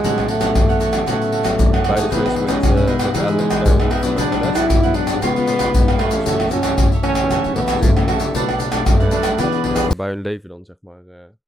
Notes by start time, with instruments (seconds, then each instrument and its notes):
Already playing: french horn G#3
0.04 nylon-string guitar A2 F#3 B3 C#4, cavaquinho F#4 A4 C#5 F#5, pandeiro, shaker, surdo
0.18 pandeiro, tamborim, shaker, surdo
0.28 french horn A3, cavaquinho F#4 A4 C#5 F#5, pandeiro
0.40 nylon-string guitar F#3 B3 C#4, cavaquinho F#4 A4 C#5 F#5, pandeiro, tamborim, shaker, surdo
0.55 nylon-string guitar E3, pandeiro, tamborim, shaker, surdo
0.69 nylon-string guitar F#3 B3 C#4, cavaquinho A4 C#5 F#5, pandeiro, shaker
0.80 cavaquinho F#4 A4 C#5 F#5, pandeiro, shaker
0.93 nylon-string guitar F#3 B3 C#4, pandeiro, tamborim, shaker, surdo
1.06 nylon-string guitar A2 F#3 B3 C#4, french horn A3, cavaquinho F#4 A4 C#5 F#5, pandeiro, tamborim, shaker, surdo
1.22 pandeiro, shaker
1.32 cavaquinho F#4 A4 C#5 F#5, pandeiro
1.43 nylon-string guitar F#3 B3 C#4, cavaquinho F#4 A4 C#5 F#5, pandeiro, tamborim, shaker, surdo
1.59 nylon-string guitar E3, pandeiro, shaker, surdo
1.73 nylon-string guitar F#3 B3 C#4, cavaquinho A4 C#5 F#5, pandeiro, tamborim, shaker
1.84 french horn A3, cavaquinho F#4 A4 C#5 F#5, pandeiro, tamborim
1.96 nylon-string guitar B3 D#4 G#4, cavaquinho A4 C#5 F#5, pandeiro, shaker
2.10 nylon-string guitar E3, french horn B3, cavaquinho D#4 G#4 B4 E5, pandeiro, shaker, surdo
2.26 pandeiro, tamborim, shaker, surdo
2.35 cavaquinho D#4 G#4 B4 E5, pandeiro
2.47 nylon-string guitar G#3 B3 D#4, french horn C#4, cavaquinho D#4 G#4 B4 E5, pandeiro, tamborim, shaker, surdo
2.63 nylon-string guitar B2, pandeiro, tamborim, shaker, surdo
2.76 cavaquinho G#4 B4 E5, pandeiro, shaker
2.87 nylon-string guitar G#3 B3 D#4, french horn B3, cavaquinho D#4 G#4 B4 E5, pandeiro
2.99 pandeiro, tamborim, shaker, surdo
3.14 nylon-string guitar E3, french horn G#3, cavaquinho D#4 G#4 B4 E5, pandeiro, tamborim, shaker, surdo
3.28 pandeiro, shaker
3.39 nylon-string guitar G#3 B3 D#4, cavaquinho D#4 G#4 B4 E5, pandeiro
3.50 cavaquinho D#4 G#4 B4 E5, pandeiro, tamborim, shaker, surdo
3.66 pandeiro, shaker, surdo
3.80 nylon-string guitar G#3 B3 D#4, cavaquinho G#4 B4 E5, pandeiro, tamborim, shaker
3.90 french horn B3, cavaquinho D#4 G#4 B4 E5, pandeiro, tamborim
4.02 nylon-string guitar F#3 B3 D4, cavaquinho G#4 B4 E5, pandeiro, shaker
4.16 nylon-string guitar G#2, cavaquinho D4 G#4 B4 F#5, french horn D4, pandeiro, shaker, surdo
4.32 pandeiro, tamborim, shaker, surdo
4.42 nylon-string guitar F#3 B3 D4, cavaquinho D4 G#4 B4 F#5, pandeiro
4.55 cavaquinho D4 G#4 B4 F#5, french horn E4, pandeiro, tamborim, shaker, surdo
4.70 nylon-string guitar G#2, pandeiro, tamborim, shaker, surdo
4.83 nylon-string guitar F#3 B3 D4, cavaquinho G#4 B4 F#5, pandeiro, shaker
4.94 cavaquinho D4 G#4 B4 F#5, french horn D4, pandeiro
5.07 pandeiro, tamborim, shaker, surdo
5.22 nylon-string guitar C#3 G#3 B3 F4, french horn B3, cavaquinho F4 B4 C#5 F5, pandeiro, tamborim, shaker, surdo
5.36 nylon-string guitar G#3 B3 F4, pandeiro, shaker
5.47 cavaquinho F4 B4 C#5 F5, pandeiro, shaker
5.59 cavaquinho F4 B4 C#5 F5, pandeiro, tamborim, shaker, surdo
5.74 nylon-string guitar G#2 G#3 B3 F4, pandeiro, shaker, surdo
5.88 cavaquinho B4 C#5 F5, pandeiro, tamborim, shaker
5.98 french horn A3, cavaquinho F4 B4 C#5 F5, pandeiro, tamborim
6.11 nylon-string guitar E3 A3 C#4, cavaquinho B4 C#5 F5, pandeiro, shaker
6.26 nylon-string guitar F#2, cavaquinho F#4 A4 C#5 E5, pandeiro, shaker, surdo
6.40 pandeiro, tamborim, shaker, surdo
6.51 french horn C#4, cavaquinho F#4 A4 C#5 E5, pandeiro, shaker
6.63 nylon-string guitar E3 A3 C#4, cavaquinho F#4 A4 C#5 E5, pandeiro, tamborim, shaker, surdo
6.78 nylon-string guitar C#3, pandeiro, tamborim, shaker, surdo
6.92 cavaquinho A4 C#5 E5, pandeiro, shaker
7.03 nylon-string guitar E3 A3 C#4, french horn C#4, cavaquinho F#4 A4 C#5 E5, pandeiro
7.15 pandeiro, tamborim, shaker, surdo
7.31 nylon-string guitar F#2, cavaquinho F#4 A4 C#5 E5, pandeiro, tamborim, shaker, surdo
7.44 pandeiro, shaker
7.54 nylon-string guitar E3 A3 C#4, french horn B3, cavaquinho F#4 A4 C#5 E5, pandeiro, surdo
7.68 cavaquinho F#4 A4 C#5 E5, pandeiro, tamborim, shaker, surdo
7.82 nylon-string guitar C#3, french horn A3, pandeiro, shaker, surdo
7.97 nylon-string guitar E3 A3 C#4, cavaquinho A4 C#5 E5, pandeiro, tamborim, shaker
8.07 french horn A3, cavaquinho F#4 A4 C#5 E5, pandeiro, tamborim
8.19 nylon-string guitar F#3 A3 D4, cavaquinho A4 C#5 E5, pandeiro, shaker
8.35 nylon-string guitar B2, french horn B3, cavaquinho D4 A4 B4 D5, pandeiro, shaker, surdo
8.49 pandeiro, tamborim, shaker, surdo
8.60 cavaquinho D4 A4 B4 D5, pandeiro, shaker
8.72 nylon-string guitar F#3 A3 D4, cavaquinho D4 A4 B4 D5, pandeiro, tamborim, shaker, surdo
8.86 nylon-string guitar F#2, french horn A3, pandeiro, tamborim, shaker, surdo
9.00 cavaquinho A4 B4 D5, pandeiro, shaker
9.11 nylon-string guitar F#3 A3 D4, cavaquinho D4 A4 B4 D5, pandeiro, shaker
9.23 pandeiro, tamborim, shaker, surdo
9.38 nylon-string guitar E3 B3 D4 G#4, french horn B3, cavaquinho E4 G#4 B4 D5, pandeiro, tamborim, shaker, surdo
9.52 pandeiro, shaker
9.64 nylon-string guitar B3 D4 G#4, cavaquinho E4 G#4 B4 D5, pandeiro, surdo
9.75 cavaquinho E4 G#4 B4 D5, pandeiro, tamborim, shaker, surdo